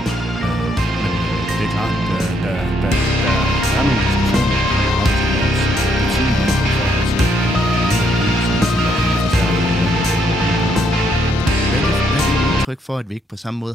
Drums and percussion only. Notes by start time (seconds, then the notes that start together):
0.06 snare, closed hi-hat
0.77 kick, closed hi-hat
1.49 closed hi-hat
2.20 snare, closed hi-hat
2.91 kick, crash
3.63 closed hi-hat
4.34 snare, closed hi-hat
5.06 kick, closed hi-hat
5.77 closed hi-hat
6.48 snare, closed hi-hat
7.19 kick, closed hi-hat
7.91 closed hi-hat
8.62 snare, closed hi-hat
9.33 kick, closed hi-hat
10.05 closed hi-hat
10.76 snare, closed hi-hat
11.47 kick, crash
12.19 closed hi-hat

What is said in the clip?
Øh, men øh, det er klart, der, der, der, der er nogle diskussioner omkring arbejdslivets øh, betydning i forhold til øh, det øvrige liv, som ligesom er blevet forstærket af øh, coronapandemien. Hvad er, det, hvad er det et udtryk for, at vi ikke på samme måde